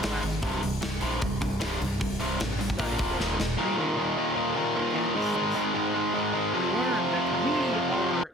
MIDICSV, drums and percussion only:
0, 0, Header, 1, 2, 480
1, 0, Start_track
1, 0, Tempo, 394477
1, 516, Time_signature, 4, 2, 24, 8
1, 10019, End_track
2, 0, Start_track
2, 0, Title_t, "Drums"
2, 37, Note_on_c, 9, 46, 76
2, 47, Note_on_c, 9, 38, 111
2, 159, Note_off_c, 9, 46, 0
2, 168, Note_off_c, 9, 38, 0
2, 279, Note_on_c, 9, 46, 56
2, 400, Note_off_c, 9, 46, 0
2, 517, Note_on_c, 9, 46, 77
2, 521, Note_on_c, 9, 36, 98
2, 639, Note_off_c, 9, 46, 0
2, 642, Note_off_c, 9, 36, 0
2, 766, Note_on_c, 9, 46, 60
2, 888, Note_off_c, 9, 46, 0
2, 998, Note_on_c, 9, 46, 75
2, 1008, Note_on_c, 9, 38, 103
2, 1120, Note_off_c, 9, 46, 0
2, 1129, Note_off_c, 9, 38, 0
2, 1228, Note_on_c, 9, 46, 59
2, 1350, Note_off_c, 9, 46, 0
2, 1480, Note_on_c, 9, 46, 78
2, 1485, Note_on_c, 9, 36, 113
2, 1602, Note_off_c, 9, 46, 0
2, 1607, Note_off_c, 9, 36, 0
2, 1723, Note_on_c, 9, 46, 59
2, 1724, Note_on_c, 9, 36, 92
2, 1844, Note_off_c, 9, 46, 0
2, 1846, Note_off_c, 9, 36, 0
2, 1957, Note_on_c, 9, 46, 77
2, 1967, Note_on_c, 9, 38, 103
2, 2079, Note_off_c, 9, 46, 0
2, 2089, Note_off_c, 9, 38, 0
2, 2211, Note_on_c, 9, 46, 53
2, 2333, Note_off_c, 9, 46, 0
2, 2444, Note_on_c, 9, 46, 69
2, 2446, Note_on_c, 9, 36, 96
2, 2566, Note_off_c, 9, 46, 0
2, 2568, Note_off_c, 9, 36, 0
2, 2684, Note_on_c, 9, 46, 52
2, 2805, Note_off_c, 9, 46, 0
2, 2921, Note_on_c, 9, 46, 67
2, 2931, Note_on_c, 9, 38, 109
2, 3042, Note_off_c, 9, 46, 0
2, 3052, Note_off_c, 9, 38, 0
2, 3173, Note_on_c, 9, 46, 54
2, 3284, Note_on_c, 9, 36, 74
2, 3295, Note_off_c, 9, 46, 0
2, 3390, Note_on_c, 9, 46, 79
2, 3401, Note_off_c, 9, 36, 0
2, 3401, Note_on_c, 9, 36, 94
2, 3512, Note_off_c, 9, 46, 0
2, 3523, Note_off_c, 9, 36, 0
2, 3634, Note_on_c, 9, 46, 60
2, 3642, Note_on_c, 9, 36, 92
2, 3756, Note_off_c, 9, 46, 0
2, 3764, Note_off_c, 9, 36, 0
2, 3895, Note_on_c, 9, 38, 61
2, 4017, Note_off_c, 9, 38, 0
2, 4134, Note_on_c, 9, 38, 89
2, 4256, Note_off_c, 9, 38, 0
2, 10019, End_track
0, 0, End_of_file